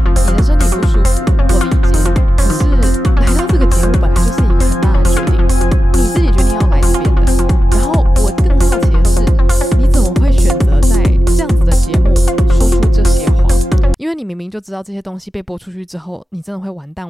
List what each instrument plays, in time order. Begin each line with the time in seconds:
Already playing: synth drone F3 C4, ambient pad F4 C5 F5
0.06 sub bass F1, synth arpeggio sound F3
0.16 sub bass F1, synth arpeggio sound C4, open hi-hat
0.28 sub bass F1, synth arpeggio sound F3, closed hi-hat
0.38 synth arpeggio sound F#3, kick, closed hi-hat
0.50 sub bass F1
0.61 sub bass F1, synth arpeggio sound F3, open hi-hat
0.72 synth arpeggio sound F#3, closed hi-hat
0.83 synth arpeggio sound F3, kick, closed hi-hat
0.94 sub bass F1, synth arpeggio sound F3
1.05 sub bass F1, synth arpeggio sound C4, open hi-hat
1.17 closed hi-hat
1.27 synth arpeggio sound F#3, kick, closed hi-hat
1.39 sub bass F1, synth arpeggio sound C#4
1.49 sub bass F1, synth arpeggio sound F3, open hi-hat
1.61 synth arpeggio sound F4, closed hi-hat
1.72 kick, closed hi-hat
1.83 sub bass F1, synth arpeggio sound F3
1.94 sub bass F1, synth arpeggio sound D#3, open hi-hat
2.05 sub bass F1, synth arpeggio sound F3, closed hi-hat
2.16 synth arpeggio sound C4, kick, closed hi-hat
2.28 sub bass F1
2.38 sub bass F1, synth arpeggio sound C#4, open hi-hat
2.50 synth arpeggio sound D#3, open hi-hat
2.60 synth arpeggio sound F3, kick, closed hi-hat
2.70 sub bass F1, synth arpeggio sound F3, ambient pad G#5
2.83 sub bass F1, synth arpeggio sound C4, open hi-hat
2.94 closed hi-hat
3.05 synth arpeggio sound F#3, kick, closed hi-hat
3.17 sub bass F1, synth arpeggio sound C#4
3.27 sub bass F1, synth arpeggio sound F3, open hi-hat
3.39 synth arpeggio sound F4, closed hi-hat
3.49 synth arpeggio sound F#3, kick, closed hi-hat
3.61 sub bass F1, synth arpeggio sound F3
3.72 sub bass F1, synth arpeggio sound C4, open hi-hat
3.83 sub bass F1, synth arpeggio sound F3, closed hi-hat
3.94 synth arpeggio sound F#3, kick, closed hi-hat
4.06 sub bass F1
4.16 sub bass F1, synth arpeggio sound F3, open hi-hat
4.28 closed hi-hat
4.38 synth arpeggio sound F3, kick, closed hi-hat
4.50 sub bass F1, synth arpeggio sound F3
4.60 sub bass F1, synth arpeggio sound C4, open hi-hat
4.72 closed hi-hat
4.83 synth arpeggio sound F#3, kick, closed hi-hat
4.94 sub bass F1, synth arpeggio sound C#4
5.05 sub bass F1, synth arpeggio sound F3, open hi-hat
5.17 synth arpeggio sound F4, closed hi-hat
5.27 synth arpeggio sound F#3, kick, closed hi-hat
5.39 sub bass F1, synth arpeggio sound F3
5.49 sub bass F1, synth arpeggio sound C4, open hi-hat
5.61 sub bass F1, synth arpeggio sound F3, closed hi-hat
5.72 synth arpeggio sound F#3, kick, closed hi-hat
5.83 sub bass F1
5.94 sub bass F1, synth arpeggio sound F3, open hi-hat
6.06 open hi-hat
6.16 synth arpeggio sound F3, kick, closed hi-hat
6.28 sub bass F1, synth arpeggio sound F3
6.38 sub bass F1, synth arpeggio sound C4, open hi-hat
6.50 closed hi-hat
6.60 synth arpeggio sound F#3, kick, closed hi-hat
6.72 sub bass F1, synth arpeggio sound C#4
6.83 sub bass F1, synth arpeggio sound F3, open hi-hat
6.94 synth arpeggio sound F4, closed hi-hat
7.05 synth arpeggio sound F#3, kick, closed hi-hat
7.17 sub bass F1, synth arpeggio sound F3
7.27 sub bass F1, synth arpeggio sound C4, open hi-hat
7.39 sub bass F1, synth arpeggio sound F3, closed hi-hat
7.49 synth arpeggio sound F#3, kick, closed hi-hat
7.61 sub bass F1
7.72 sub bass F1, synth arpeggio sound F3, open hi-hat
7.83 closed hi-hat
7.94 synth arpeggio sound F3, kick, closed hi-hat
8.05 sub bass F1, synth arpeggio sound F3
8.16 sub bass F1, synth arpeggio sound C4, open hi-hat
8.28 closed hi-hat
8.38 synth arpeggio sound F#3, kick, closed hi-hat
8.50 sub bass F1, synth arpeggio sound C#4
8.60 sub bass F1, synth arpeggio sound F3, open hi-hat
8.72 synth arpeggio sound F4, closed hi-hat
8.83 synth arpeggio sound F#3, kick, closed hi-hat
8.94 sub bass F1, synth arpeggio sound F3
9.05 sub bass F1, synth arpeggio sound G#3, open hi-hat
9.16 sub bass F1, synth arpeggio sound F3, closed hi-hat
9.27 synth arpeggio sound F3, kick, closed hi-hat
9.39 sub bass F1, synth arpeggio sound C4
9.49 sub bass F1, synth arpeggio sound F4, open hi-hat
9.61 synth arpeggio sound C#4, open hi-hat
9.71 synth arpeggio sound F3, synth drone F3 C4, kick, closed hi-hat
9.82 sub bass F1, synth arpeggio sound F3, ambient pad F5
9.94 sub bass F1, synth arpeggio sound C4, open hi-hat
10.05 closed hi-hat
10.16 synth arpeggio sound F#3, kick, closed hi-hat
10.28 sub bass F1, synth arpeggio sound C#4
10.38 sub bass F1, synth arpeggio sound F3, open hi-hat
10.50 synth arpeggio sound F4, closed hi-hat
10.60 synth arpeggio sound F#3, kick, closed hi-hat
10.72 sub bass F1, synth arpeggio sound F3
10.83 sub bass F1, synth arpeggio sound C4, open hi-hat
10.94 sub bass F1, synth arpeggio sound F3, closed hi-hat
11.05 synth arpeggio sound F#3, kick, closed hi-hat
11.17 sub bass F1
11.27 sub bass F1, synth arpeggio sound F3, open hi-hat
11.39 closed hi-hat
11.49 synth arpeggio sound F3, kick, closed hi-hat
11.61 sub bass F1, synth arpeggio sound F3
11.72 sub bass F1, synth arpeggio sound C4, open hi-hat
11.83 closed hi-hat
11.94 synth arpeggio sound F#3, kick, closed hi-hat
12.05 sub bass F1, synth arpeggio sound C#4
12.16 sub bass F1, synth arpeggio sound F3, open hi-hat
12.28 synth arpeggio sound F4, closed hi-hat
12.38 synth arpeggio sound F#3, kick, closed hi-hat
12.50 sub bass F1, synth arpeggio sound F3
12.60 sub bass F1, synth arpeggio sound C4, open hi-hat
12.72 sub bass F1, synth arpeggio sound F3, closed hi-hat
12.83 synth arpeggio sound F#3, kick, closed hi-hat
12.95 sub bass F1
13.05 sub bass F1, synth arpeggio sound F3, open hi-hat
13.17 open hi-hat
13.27 synth arpeggio sound F3, kick, closed hi-hat
13.39 sub bass F1, synth arpeggio sound F3
13.49 sub bass F1, synth arpeggio sound C4, open hi-hat
13.61 closed hi-hat
13.72 synth arpeggio sound F#3, kick, closed hi-hat
13.83 sub bass F1, synth arpeggio sound C#4